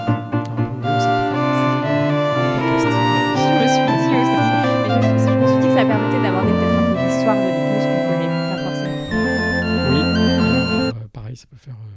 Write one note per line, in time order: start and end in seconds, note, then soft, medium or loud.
0.07 0.16 A#2 medium
0.07 0.15 D4 medium
0.07 0.15 F4 medium
0.32 0.41 A#2 medium
0.32 0.40 D4 medium
0.32 0.40 F4 medium
0.57 0.66 A#2 medium
0.57 0.65 D4 medium
0.57 0.65 F4 medium
0.82 1.30 A#2 medium
0.82 2.36 D4 medium
0.82 1.35 G4 medium
0.82 1.30 F5 medium
1.34 1.84 C3 medium
1.34 1.59 F4 medium
1.34 1.84 D5 medium
1.59 2.37 F4 medium
1.85 2.34 D3 medium
1.85 2.11 E5 medium
2.10 2.60 D5 loud
2.35 2.85 C3 medium
2.35 2.62 F4 medium
2.35 2.87 A4 medium
2.61 2.85 E4 medium
2.61 2.88 A#4 medium
2.85 3.36 A#2 medium
2.85 3.37 D4 medium
2.85 3.36 G4 medium
2.85 3.37 A#5 loud
3.36 3.89 D3 medium
3.36 3.89 C4 medium
3.36 3.45 G4 medium
3.36 3.89 G5 loud
3.63 4.87 E4 medium
3.87 4.41 C3 medium
3.87 4.39 E4 medium
3.87 4.12 A5 medium
4.13 4.65 G5 loud
4.37 4.89 A#2 medium
4.37 4.64 D4 medium
4.63 4.87 C4 medium
4.63 4.88 D5 medium
4.87 5.39 A2 medium
4.87 5.92 C4 medium
4.87 5.39 F4 medium
4.87 4.94 F5 loud
5.02 5.10 E5 medium
5.27 5.32 D5 medium
5.40 5.93 C3 medium
5.40 5.93 A4 medium
5.40 5.64 C5 medium
5.65 5.90 C5 medium
5.90 6.45 A#2 medium
5.90 6.44 D4 medium
5.90 6.45 G4 medium
5.90 6.45 A#4 medium
6.43 6.96 F2 medium
6.43 6.71 A3 medium
6.43 6.97 F4 medium
6.43 6.96 D5 medium
6.70 6.97 A#3 medium
6.97 7.50 C3 medium
6.97 8.88 C4 medium
6.97 8.30 E4 medium
6.97 8.82 E5 medium
7.52 8.04 D3 medium
8.05 8.58 E3 medium
8.31 8.59 F6 medium
8.57 9.11 D3 medium
8.57 8.87 G6 medium
8.85 9.12 A#6 medium
9.11 10.92 F2 medium
9.11 9.26 A3 medium
9.11 9.27 F4 medium
9.11 9.63 A6 loud
9.24 9.38 C4 medium
9.24 9.40 A4 medium
9.37 9.52 A3 medium
9.37 9.53 F4 medium
9.50 9.63 C4 medium
9.50 9.64 A4 medium
9.64 9.79 A3 medium
9.64 9.79 F4 medium
9.64 10.17 F6 loud
9.77 9.91 C4 medium
9.77 9.91 A4 medium
9.89 10.04 A3 medium
9.89 10.04 F4 medium
10.02 10.14 C4 medium
10.02 10.15 A4 medium
10.14 10.28 A3 medium
10.14 10.29 F4 medium
10.14 10.40 G6 loud
10.27 10.41 C4 medium
10.27 10.42 A4 medium
10.40 10.54 A3 medium
10.40 10.55 F4 medium
10.40 10.92 F6 loud
10.52 10.65 C4 medium
10.52 10.66 A4 medium
10.66 10.80 A3 medium
10.66 10.80 F4 medium
10.78 10.92 C4 medium
10.78 10.92 A4 medium